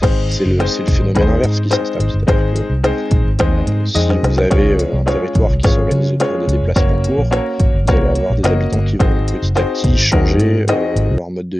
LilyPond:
<<
  \new Staff \with { instrumentName = "Upright piano" } { \time 4/4 \key aes \mixolydian \tempo 4 = 107 <aes c' ees' aes' c''>4 <aes c' ees' aes' c''>4 <aes c' ees' aes' ces'' c''>4 <aes c' ees' aes' c''>4 | <aes c' ees' aes' c''>4 <aes c' ees' aes' c''>4 <aes c' ees' aes' c''>4 <aes c' ees' aes' ees''>4 | <aes des' f' aes' des''>4 <aes des' f' aes' des''>4 <aes des' f' aes' des''>4 <aes des' f' aes' des''>4 | <bes des' ges' bes' des''>4 <bes des' ges' a' bes' des''>4 <bes des' ges' bes' des''>4 <bes des' ges' bes' ees''>4 |
<c' ees' ges' aes' c''>4 <c' ees' ges' aes' c''>4 <c' ees' ges' aes' bes'>4 <c' ees' ges' aes' ees''>4 | }
  \new Staff \with { instrumentName = "Fingered electric bass" } { \clef bass \time 4/4 \key aes \mixolydian aes,,8. ges,,8 r16 f,,16 aes,,16 ees,8 aes,8. r16 aes,,16 g,,16 | aes,,8. c,8 r16 bes,,16 aes,,16 ees,8 aes,8 f,8 c,8 | des,8. c,8 r16 bes,,16 c,16 aes,,8 des8. r16 des,16 f,,16 | ges,,8. bes,,8 r16 aes,,16 ges,,16 c,8. bes,,16 ges,,8 g,,8 |
aes,,8. ges,,8 r16 f,,16 aes,,16 ees,8 aes,8. r16 aes,,16 c,16 | }
  \new DrumStaff \with { instrumentName = "Drums" } \drummode { \time 4/4 <cymc hh bd sn>8 hh8 <hh sn>8 <hh bd>8 <hh bd sn>8 hh8 <hh sn>8 hh8 | <hh bd sn>8 hh8 <hh sn>8 <hh bd>8 <hh bd sn>8 hh8 hh16 sn16 <hh sn>16 sn16 | <hh bd sn>8 hh8 <hh sn>8 <hh bd>8 <hh bd sn>8 hh8 <hh sn>8 hh8 | <hh bd sn>8 hh8 <hh sn>8 <hh bd>8 <hh bd sn>8 hh8 <hh sn>8 hh8 |
<hh bd sn>8 hh8 <hh sn>8 <hh bd>8 <hh bd sn>8 hh8 <hh sn>8 hh8 | }
>>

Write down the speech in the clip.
c'est le, le phénomène inverse qui s'installe. C'est-à-dire que euh, si vous avez euh, un territoire qui s'organise autour des déplacements courts, vous allez avoir des habitants qui vont petit à petit changer euh, leur mode de